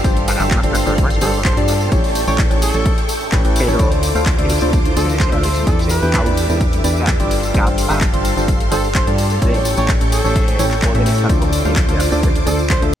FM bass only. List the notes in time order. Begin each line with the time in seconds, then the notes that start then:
0.04 G1
0.40 G1
0.63 G1
0.87 G1
1.22 G1
1.57 G2
1.92 A1
2.28 A1
2.51 A1
2.74 A1
3.32 A1
3.45 A1
3.68 A1
3.79 D2
4.15 D2
4.39 D2
4.62 D2
4.97 D2
5.32 D2
5.67 E2
6.03 E2
6.26 E2
6.49 E2
6.84 E2
7.20 G1
7.54 G1
7.90 G1
8.14 G1
8.37 G1
8.72 G1
9.07 G2
9.42 A1
9.78 A1
10.01 A1
10.24 A1
10.59 A1
10.95 A2
11.29 D2
11.65 D2
11.89 D2
12.12 D2
12.47 D2
12.82 D2